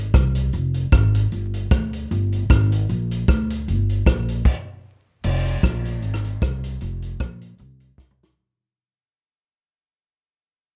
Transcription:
0.14 C2, kick, cross-stick, closed hi-hat
0.35 closed hi-hat
0.53 F1, closed hi-hat
0.74 closed hi-hat
0.92 G#1, kick, cross-stick, closed hi-hat
1.15 closed hi-hat
1.32 G1, closed hi-hat
1.54 closed hi-hat
1.71 D2, kick, cross-stick, closed hi-hat
1.93 closed hi-hat
2.11 G1, closed hi-hat
2.32 closed hi-hat
2.50 G#1, kick, cross-stick, closed hi-hat
2.72 closed hi-hat
2.89 A#1, closed hi-hat
3.11 closed hi-hat
3.28 D2, kick, cross-stick, closed hi-hat
3.50 closed hi-hat
3.68 G1, closed hi-hat
3.89 closed hi-hat
4.06 A#1, kick, cross-stick, closed hi-hat
4.28 closed hi-hat
4.45 kick, crash
5.24 F1, crash
5.45 closed hi-hat
5.63 A#1, kick, cross-stick, closed hi-hat
5.85 closed hi-hat
6.02 G#1, closed hi-hat
6.14 cross-stick
6.25 closed hi-hat
6.42 C2, kick, cross-stick, closed hi-hat
6.64 closed hi-hat
6.81 F1, closed hi-hat
7.02 closed hi-hat
7.20 A#1, kick, cross-stick, closed hi-hat
7.41 closed hi-hat
7.58 C2, closed hi-hat
7.80 closed hi-hat
7.98 C2, kick, snare
8.11 mid tom
8.23 snare

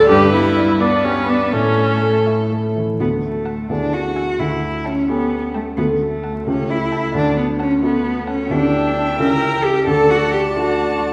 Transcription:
Already playing: D2 A3 F#4 D5
0.09 G2 G3 G4 B4
0.33 B3 E4
0.57 D5
0.80 B3 D4 B4
1.04 C#4 G4
1.29 B3 D4
1.52 A2 A3 C#4 A4
1.78 A3
2.02 A4
2.27 E4
2.51 A3
2.76 E3
3.00 D2 A3 B3 F#4 A4
3.24 A3
3.45 F#5 A5
3.69 D2 B3 D4 E4 G#4
3.93 F#4
4.16 E5 G#5
4.39 D2 E4
4.85 C#4 G5 A5
5.09 B3 C#4 G4 A4
5.54 A3 G5 A5
5.77 D2 A3 B3 F#4 A4
6.00 A3
6.23 F#5 A5
6.47 C#2 A3 C#4 G4 A4
6.70 E4
6.92 G5 A5
7.14 D2 D4
7.37 B3
7.60 C#4 F#5 A5
7.82 A3 B3 F#4 A4
8.27 C#4 F#5 A5
8.50 D2 B3 D4 E4 G4 E5 G5
9.19 C#2 C#4 E4 G4 A#4
9.63 G4
9.86 D2 A4 D5 A5
10.10 F#4
10.32 G4
10.55 A3 D4 F#4

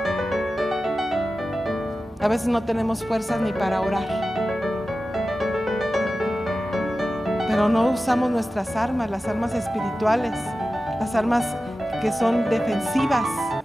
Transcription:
0.05 F#2 D5
0.18 B4
0.32 A3 F#4 A4 C#5
0.58 A3 F#4 A4 D5
0.71 F#5
0.84 A3 F#4 A4 E5
0.98 F#5
1.11 G2 E5
1.38 G3 D4 B4 D5
1.53 E5
1.66 A2 A3 A4 D5
2.20 E2 C#5
2.75 A1
3.01 A4
3.29 D2 D5
3.42 B4
3.55 F#3 A3 A4 C#5
3.69 E5
3.83 F#3 A3 A4 D5
3.96 F#5
4.09 F#3 A3 A4 E5
4.22 F#5
4.36 F#3 A3 A4 E5
4.49 C#5
4.62 F#3 A3 A4 D5
4.88 E2 C#5
5.14 G3 A3 A4 E5
5.28 D5
5.40 G3 A3 A4 C#5
5.54 A4
5.67 G3 A3 A4 B4
5.81 D5
5.94 G3 A3 A4 C#5
6.07 C#5
6.20 G3 A3 A4
6.46 F#2 D5
6.73 F#3 A3 A4 C#5
6.99 F#3 A3 A4 D5
7.26 F#3 A3 A4 E5
7.40 F#5
7.53 E2 D5
7.81 G3 B3 E4 E5
8.09 A2 A3 E4 D5
8.67 E2 C#5
9.24 A1 A4 C#5
9.51 C#5 E5
9.66 E5 G5
9.79 D3 F#5 B5
9.93 A3
10.06 F#3
10.19 D4 F#5 A5
10.32 D3 D5 F#5
10.46 A3 F#5 A5
10.59 F#3 E5 G5
10.73 D4 F#5 A5
10.86 D3 E5 G5
11.00 A3
11.14 F#3
11.27 D4
11.40 D3 D5 F#5
11.53 B3
11.66 F#3
11.80 D4 C#5 E5
11.93 D3 D5 F#5
12.06 B3 E5 G5
12.20 F#3 D5 F#5
12.32 D4 C#5 E5
12.45 D3 B4 D5
12.59 B3 C#5 E5
12.72 F#3 D5 F#5
12.86 D4 F#5 A5
12.98 C#3 A5 C#6
13.12 A3 B5 D6
13.24 E3 A5 C#6
13.37 E4 G5 B5
13.51 C#3 E5 A5

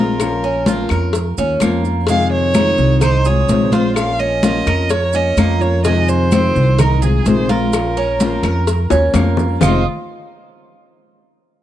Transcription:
Already playing: A#1 G#3 C4 F4 A#4
0.19 F3 A#3 C#4 F4, cowbell, high conga, claves, maracas
0.43 C#4, high conga
0.66 F3 A#3 C#4 F4, cowbell, high conga, maracas
0.89 F2 A#4, cowbell, high conga, claves, maracas
1.13 muted nylon-string guitar stroke, cowbell, high conga, maracas
1.38 D#2 A#3 C#4 F4, high conga, maracas
1.60 F2 F3 A#3 C#4 F4, cowbell, high conga, claves, maracas
1.84 A#3 C#4 F4, high conga, maracas
2.07 C3 D#3 G#3 C4 F5, cowbell, high conga, maracas
2.11 F4
2.32 C#5, high conga
2.54 C3 D#3 G#3 D#4 F4, cowbell, high conga, claves, maracas
2.78 C2, high conga, maracas
3.01 D#4 C5, muted nylon-string guitar stroke, cowbell, high conga, low conga, claves, maracas
3.25 G#3 C4 F4 G#4 C#5, high conga, maracas
3.49 A#1 C3 D#3 G#3 C4 F4, cowbell, high conga, maracas
3.72 G#3 C4 F4 C5, cowbell, high conga, maracas
3.96 F3 A#3 C#4 F4 F5, cowbell, high conga, claves, maracas
4.20 C#4 D#5, high conga
4.43 F3 A#3 C#4 F4, cowbell, high conga, maracas
4.67 F2 A#4, cowbell, high conga, claves, maracas
4.90 C#5, muted nylon-string guitar stroke, cowbell, high conga, maracas
5.13 A#3 C#4 F4 D#5, high conga, maracas
5.37 F2 F3 A#3 C#4 F4, cowbell, high conga, claves, maracas
5.61 A#3 C#4 F4 C#5, high conga, maracas
5.84 C3 D#3 G#3 C4 F4 D#5, cowbell, high conga, maracas
6.08 C5, high conga, maracas
6.31 C3 D#3 G#3 C4 F4, cowbell, high conga, claves, maracas
6.55 C2, high conga, maracas
6.78 D#4 A#4, muted nylon-string guitar stroke, cowbell, high conga, low conga, claves, maracas
7.02 G#3 C4 F4 G#4, high conga, low conga, maracas
7.26 A#1 C3 D#3 G#3 C4 F4 C5, cowbell, high conga, maracas
7.49 G#3 C4 F4 A#4, cowbell, high conga, maracas
7.73 F3 A#3 C#4 F4, cowbell, high conga, claves, maracas
7.97 C#4, high conga
8.20 F3 A#3 C#4 F4, cowbell, high conga, maracas
8.43 F2 A#4, cowbell, high conga, claves, maracas
8.67 muted nylon-string guitar stroke, cowbell, high conga, maracas
8.90 D#2 A#3 C#4 F4, high bongo, high conga, maracas
9.14 F2 F3 A#3 C#4 F4, cowbell, low bongo, high conga, claves, maracas
9.37 A#3 C#4 F4, low bongo, high conga, maracas
9.61 F1 F2 C3 D#3 G#3 C4 F4 C5 D#5, low bongo, low conga, claves, maracas

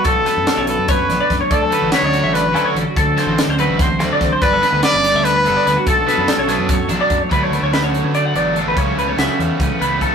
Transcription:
Already playing: D4 F#4
0.04 B1 B2 A4, kick, closed hi-hat
0.25 A3 B4, snare, closed hi-hat
0.37 F#2
0.47 D4 A4, snare, closed hi-hat
0.57 B1 C#5
0.67 F#3 A4 B4, closed hi-hat
0.78 F#2
0.88 A3 B4 C#5, kick, closed hi-hat
1.09 B1 D4, snare, closed hi-hat
1.21 D5
1.30 F#2 A3, kick, snare, closed hi-hat
1.41 C#5
1.49 D2 D3 A4 D5, kick, closed hi-hat
1.62 A4
1.71 D3 A3 C#4 D4 F#4 B4, closed hi-hat
1.82 A1
1.92 D4 B4 C#5, snare, closed hi-hat
2.02 D2 D5
2.12 D3 F#3 A3 D4 F#4, closed hi-hat
2.23 A1 E5
2.34 C#4 B4 D5, snare, closed hi-hat
2.45 B4
2.53 D2 D3 A3 D4 F#4 A4, closed hi-hat
2.65 C#5
2.75 A1 C#4 A4, closed hi-hat
2.87 F#4
2.96 D2 D3 A4, kick, closed hi-hat
3.17 D3 A3 C4 F#4 C5, snare, closed hi-hat
3.27 A1 C4
3.38 D4 A4, snare, closed hi-hat
3.48 D2 C5
3.59 D3 F#3 A3 C4 F#4 B4, closed hi-hat
3.68 A1
3.79 C4 C5, kick, snare, closed hi-hat
3.99 D2 D3 A3 C4 D4 F#4, snare, closed hi-hat
4.13 D5
4.21 A1 C4, kick, snare, closed hi-hat
4.32 C5
4.42 G1 G2 B4 D5, kick, closed hi-hat
4.53 A4
4.62 D3 G3 B3 D4 B4, snare, closed hi-hat
4.73 D2
4.83 D4 B4 D5, snare, closed hi-hat
4.94 G1 D5
5.04 D3 G3 B3 D4, snare, closed hi-hat
5.14 D2 E5
5.24 A3 B4 D5, closed hi-hat
5.36 B3 B4
5.44 G1 D3 G3 B3 D4 A4, closed hi-hat
5.57 D5
5.66 D2 B3 B4, snare, closed hi-hat
5.77 F#4 B4
5.86 B1 B2 A4, kick, closed hi-hat
6.06 B2 F#3 A3 B3 D4 B4, snare, closed hi-hat
6.18 F#2
6.28 D4 A4, snare, closed hi-hat
6.38 B1 C#5
6.47 B2 F#3 B3 D4 B4, snare, closed hi-hat
6.59 F#2
6.69 A3 C#5, kick, closed hi-hat
6.89 B1 B2 F#3 B3 D4, closed hi-hat
7.01 D5
7.10 F#2 A3, kick, closed hi-hat
7.21 C#5
7.30 D2 D3 F#3 A3 B3 D4 F#4 B4, kick, closed hi-hat
7.43 C#5
7.50 D2 A3 B3 D4 B4, closed hi-hat
7.55 F#3
7.62 D2 C#5
7.72 D3 F#3 A3 D4 F#4 B4, snare, closed hi-hat
7.84 C#5
7.94 F#3, closed hi-hat
8.03 D3 B4
8.14 D4 D5, closed hi-hat
8.25 F#5
8.34 A1 F#3 A3 B3 D4 D5, closed hi-hat
8.55 A2 D3 F#3 A3 D4 A4, closed hi-hat
8.66 A1 B4
8.76 C#2 C#3 G3 A3 E4 C#5, kick, closed hi-hat
8.97 C#2 G3 A3 E4 B4, closed hi-hat
9.08 B3 C#5
9.18 C#2 C#3 G3 A3 E4 F#4 E5, snare, closed hi-hat
9.39 E2 E3 C#5, closed hi-hat
9.59 C#2 C#4 B4, kick, closed hi-hat
9.79 C#2 G3 A3 B3 E4 B4, closed hi-hat
9.99 C#3 G3 C#4 A4, kick, closed hi-hat
10.03 A3 E4

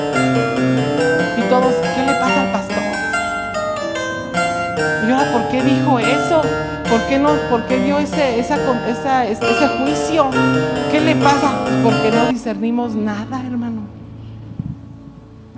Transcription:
Already playing: D3 C5
0.13 C3 F5
0.35 A#2
0.57 C3
0.77 D3
0.98 E3 G5
1.19 F3
1.41 G3
1.62 E3
1.83 F3 G#5
2.08 F5
2.26 G3 A#5
2.70 G#3 G#5
2.93 G5
3.13 F5
3.54 D#5
3.77 D5
3.95 C5
4.34 F3 F5
4.77 D#3 G5
5.18 D3 G#5
5.60 C3
6.02 D3 F5
6.43 D#3
6.85 F3 C5
7.27 D#3
7.70 G3
8.13 F3
8.56 D#3
9.42 A#2 F4
9.48 G4
9.57 F4
9.87 D3
10.32 C3 A#4
10.54 D#3
10.76 D3
10.98 C3
11.21 A#2 G#4
11.43 G#2
11.66 C3
11.89 D3 F4
12.12 D#3 A#3 D#4

